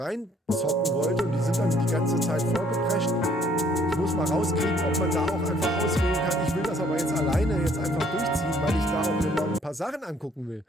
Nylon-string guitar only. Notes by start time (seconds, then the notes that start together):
0.48 A#3 F4 G#4 C5 C#5
2.54 A#3 F4 G#4 C5 C#5
3.21 F3 D#4 F#4 A4
3.26 A5
4.59 F3 D#4 F#4 A4
4.63 F5
5.62 F3 D#4 F#4 A4 F5
5.95 D#3 D#4 F#4 C#5
5.99 F5
8.00 D#3 D#4 F#4 C#5 F5
8.67 G#3 D#4 F#4 A#4
8.71 F5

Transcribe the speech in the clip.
reinzocken wollte und die sind dann die ganze Zeit vorgeprescht. Ich muss mal rauskriegen, ob man da auch einfach auswählen kann. Ich will das aber jetzt alleine jetzt einfach durchziehen, weil ich da auch mir mal ein paar Sachen angucken will.